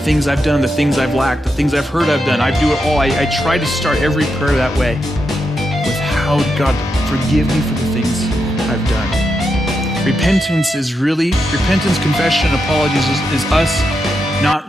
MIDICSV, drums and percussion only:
0, 0, Header, 1, 2, 480
1, 0, Start_track
1, 0, Tempo, 547945
1, 320, Time_signature, 4, 2, 24, 8
1, 12728, End_track
2, 0, Start_track
2, 0, Title_t, "Drums"
2, 83, Note_on_c, 9, 36, 86
2, 91, Note_on_c, 9, 42, 62
2, 170, Note_off_c, 9, 36, 0
2, 179, Note_off_c, 9, 42, 0
2, 325, Note_on_c, 9, 36, 99
2, 333, Note_on_c, 9, 42, 76
2, 413, Note_off_c, 9, 36, 0
2, 420, Note_off_c, 9, 42, 0
2, 579, Note_on_c, 9, 42, 64
2, 666, Note_off_c, 9, 42, 0
2, 806, Note_on_c, 9, 38, 99
2, 806, Note_on_c, 9, 42, 87
2, 894, Note_off_c, 9, 38, 0
2, 894, Note_off_c, 9, 42, 0
2, 1052, Note_on_c, 9, 42, 61
2, 1140, Note_off_c, 9, 42, 0
2, 1283, Note_on_c, 9, 36, 101
2, 1285, Note_on_c, 9, 42, 70
2, 1371, Note_off_c, 9, 36, 0
2, 1373, Note_off_c, 9, 42, 0
2, 1533, Note_on_c, 9, 42, 57
2, 1621, Note_off_c, 9, 42, 0
2, 1765, Note_on_c, 9, 38, 50
2, 1853, Note_off_c, 9, 38, 0
2, 1992, Note_on_c, 9, 45, 85
2, 2080, Note_off_c, 9, 45, 0
2, 2114, Note_on_c, 9, 43, 73
2, 2201, Note_off_c, 9, 43, 0
2, 2232, Note_on_c, 9, 49, 104
2, 2238, Note_on_c, 9, 36, 106
2, 2319, Note_off_c, 9, 49, 0
2, 2325, Note_off_c, 9, 36, 0
2, 2477, Note_on_c, 9, 42, 67
2, 2564, Note_off_c, 9, 42, 0
2, 2599, Note_on_c, 9, 36, 71
2, 2687, Note_off_c, 9, 36, 0
2, 2716, Note_on_c, 9, 38, 108
2, 2716, Note_on_c, 9, 42, 88
2, 2803, Note_off_c, 9, 38, 0
2, 2803, Note_off_c, 9, 42, 0
2, 2957, Note_on_c, 9, 42, 59
2, 3045, Note_off_c, 9, 42, 0
2, 3204, Note_on_c, 9, 42, 89
2, 3292, Note_off_c, 9, 42, 0
2, 3332, Note_on_c, 9, 38, 30
2, 3419, Note_off_c, 9, 38, 0
2, 3446, Note_on_c, 9, 36, 68
2, 3448, Note_on_c, 9, 42, 65
2, 3534, Note_off_c, 9, 36, 0
2, 3536, Note_off_c, 9, 42, 0
2, 3689, Note_on_c, 9, 38, 96
2, 3689, Note_on_c, 9, 42, 89
2, 3776, Note_off_c, 9, 38, 0
2, 3776, Note_off_c, 9, 42, 0
2, 3921, Note_on_c, 9, 42, 72
2, 3925, Note_on_c, 9, 36, 105
2, 4008, Note_off_c, 9, 42, 0
2, 4012, Note_off_c, 9, 36, 0
2, 4166, Note_on_c, 9, 36, 116
2, 4167, Note_on_c, 9, 42, 89
2, 4254, Note_off_c, 9, 36, 0
2, 4255, Note_off_c, 9, 42, 0
2, 4400, Note_on_c, 9, 42, 78
2, 4488, Note_off_c, 9, 42, 0
2, 4521, Note_on_c, 9, 36, 84
2, 4609, Note_off_c, 9, 36, 0
2, 4633, Note_on_c, 9, 38, 112
2, 4633, Note_on_c, 9, 42, 97
2, 4720, Note_off_c, 9, 38, 0
2, 4720, Note_off_c, 9, 42, 0
2, 4876, Note_on_c, 9, 42, 64
2, 4963, Note_off_c, 9, 42, 0
2, 5116, Note_on_c, 9, 42, 88
2, 5203, Note_off_c, 9, 42, 0
2, 5355, Note_on_c, 9, 42, 61
2, 5357, Note_on_c, 9, 36, 80
2, 5443, Note_off_c, 9, 42, 0
2, 5445, Note_off_c, 9, 36, 0
2, 5592, Note_on_c, 9, 38, 91
2, 5592, Note_on_c, 9, 42, 82
2, 5680, Note_off_c, 9, 38, 0
2, 5680, Note_off_c, 9, 42, 0
2, 5834, Note_on_c, 9, 42, 78
2, 5837, Note_on_c, 9, 36, 123
2, 5922, Note_off_c, 9, 42, 0
2, 5924, Note_off_c, 9, 36, 0
2, 6077, Note_on_c, 9, 36, 115
2, 6080, Note_on_c, 9, 42, 93
2, 6165, Note_off_c, 9, 36, 0
2, 6167, Note_off_c, 9, 42, 0
2, 6318, Note_on_c, 9, 42, 63
2, 6405, Note_off_c, 9, 42, 0
2, 6440, Note_on_c, 9, 36, 83
2, 6528, Note_off_c, 9, 36, 0
2, 6564, Note_on_c, 9, 38, 114
2, 6564, Note_on_c, 9, 42, 94
2, 6652, Note_off_c, 9, 38, 0
2, 6652, Note_off_c, 9, 42, 0
2, 6803, Note_on_c, 9, 42, 62
2, 6891, Note_off_c, 9, 42, 0
2, 7046, Note_on_c, 9, 42, 87
2, 7134, Note_off_c, 9, 42, 0
2, 7174, Note_on_c, 9, 38, 32
2, 7261, Note_off_c, 9, 38, 0
2, 7280, Note_on_c, 9, 36, 80
2, 7283, Note_on_c, 9, 42, 71
2, 7368, Note_off_c, 9, 36, 0
2, 7370, Note_off_c, 9, 42, 0
2, 7522, Note_on_c, 9, 38, 105
2, 7522, Note_on_c, 9, 42, 90
2, 7609, Note_off_c, 9, 38, 0
2, 7609, Note_off_c, 9, 42, 0
2, 7762, Note_on_c, 9, 36, 116
2, 7766, Note_on_c, 9, 42, 78
2, 7850, Note_off_c, 9, 36, 0
2, 7854, Note_off_c, 9, 42, 0
2, 8000, Note_on_c, 9, 36, 110
2, 8000, Note_on_c, 9, 42, 98
2, 8087, Note_off_c, 9, 36, 0
2, 8087, Note_off_c, 9, 42, 0
2, 8236, Note_on_c, 9, 42, 73
2, 8324, Note_off_c, 9, 42, 0
2, 8359, Note_on_c, 9, 36, 81
2, 8447, Note_off_c, 9, 36, 0
2, 8475, Note_on_c, 9, 38, 109
2, 8475, Note_on_c, 9, 42, 99
2, 8562, Note_off_c, 9, 38, 0
2, 8562, Note_off_c, 9, 42, 0
2, 8715, Note_on_c, 9, 42, 73
2, 8802, Note_off_c, 9, 42, 0
2, 8960, Note_on_c, 9, 36, 91
2, 8961, Note_on_c, 9, 49, 94
2, 9047, Note_off_c, 9, 36, 0
2, 9049, Note_off_c, 9, 49, 0
2, 9919, Note_on_c, 9, 49, 119
2, 9921, Note_on_c, 9, 36, 112
2, 10007, Note_off_c, 9, 49, 0
2, 10008, Note_off_c, 9, 36, 0
2, 10154, Note_on_c, 9, 46, 59
2, 10160, Note_on_c, 9, 36, 91
2, 10242, Note_off_c, 9, 46, 0
2, 10248, Note_off_c, 9, 36, 0
2, 10402, Note_on_c, 9, 38, 109
2, 10402, Note_on_c, 9, 46, 77
2, 10489, Note_off_c, 9, 38, 0
2, 10489, Note_off_c, 9, 46, 0
2, 10650, Note_on_c, 9, 46, 54
2, 10738, Note_off_c, 9, 46, 0
2, 10881, Note_on_c, 9, 36, 106
2, 10882, Note_on_c, 9, 46, 76
2, 10969, Note_off_c, 9, 36, 0
2, 10970, Note_off_c, 9, 46, 0
2, 11121, Note_on_c, 9, 46, 58
2, 11209, Note_off_c, 9, 46, 0
2, 11349, Note_on_c, 9, 38, 118
2, 11349, Note_on_c, 9, 46, 77
2, 11437, Note_off_c, 9, 38, 0
2, 11437, Note_off_c, 9, 46, 0
2, 11589, Note_on_c, 9, 46, 70
2, 11676, Note_off_c, 9, 46, 0
2, 11829, Note_on_c, 9, 46, 92
2, 11833, Note_on_c, 9, 36, 110
2, 11916, Note_off_c, 9, 46, 0
2, 11921, Note_off_c, 9, 36, 0
2, 12071, Note_on_c, 9, 46, 70
2, 12072, Note_on_c, 9, 36, 100
2, 12159, Note_off_c, 9, 46, 0
2, 12160, Note_off_c, 9, 36, 0
2, 12303, Note_on_c, 9, 38, 120
2, 12303, Note_on_c, 9, 46, 89
2, 12391, Note_off_c, 9, 38, 0
2, 12391, Note_off_c, 9, 46, 0
2, 12551, Note_on_c, 9, 46, 64
2, 12638, Note_off_c, 9, 46, 0
2, 12728, End_track
0, 0, End_of_file